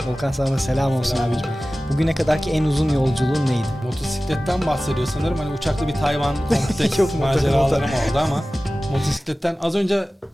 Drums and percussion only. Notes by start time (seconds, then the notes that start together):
0.00 cross-stick, mid tom, open hi-hat, shaker
0.18 shaker
0.29 kick
0.46 open hi-hat, shaker
0.57 kick, open hi-hat, shaker
0.74 mid tom, shaker
1.03 open hi-hat, shaker
1.15 open hi-hat, shaker
1.33 shaker
1.44 cross-stick, mid tom
1.61 kick, open hi-hat, shaker
1.73 open hi-hat, shaker
1.91 shaker
2.02 kick
2.19 mid tom, open hi-hat, shaker
2.31 cross-stick, open hi-hat, shaker
2.49 shaker
2.77 open hi-hat, shaker
2.89 kick, mid tom, open hi-hat, shaker
3.06 open hi-hat, shaker
3.35 open hi-hat, shaker
3.46 open hi-hat, shaker
3.63 mid tom, open hi-hat, shaker
3.92 kick, open hi-hat, shaker
4.04 open hi-hat, shaker
4.21 open hi-hat, shaker
4.33 mid tom
4.50 kick, open hi-hat, shaker
4.62 cross-stick, open hi-hat, shaker
4.80 shaker
5.08 mid tom, open hi-hat, shaker
5.20 kick, mid tom, shaker
5.36 open hi-hat, shaker
5.65 mid tom, open hi-hat, shaker
5.78 shaker
5.95 shaker
6.06 cross-stick, mid tom
6.23 kick, open hi-hat, shaker
6.35 shaker
6.52 mid tom, open hi-hat, shaker
6.64 kick
6.80 open hi-hat, shaker
6.92 cross-stick, mid tom, shaker
7.09 open hi-hat, shaker
7.38 mid tom, open hi-hat, shaker
7.50 kick, shaker
7.67 open hi-hat, shaker
7.79 mid tom
7.96 open hi-hat, shaker
8.09 shaker
8.25 mid tom, shaker
8.54 kick, open hi-hat, shaker
8.66 mid tom, shaker
8.82 open hi-hat, shaker
9.11 kick, mid tom, open hi-hat, shaker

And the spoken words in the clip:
Volkan sana selam olsun Selam abicim. Volkan. Bugüne kadarki en uzun yolculuğun neydi? Motosikletten bahsediyor sanırım. Hani uçakla bir Tayvan motor, maceralarım oldu ama motosikletten az önce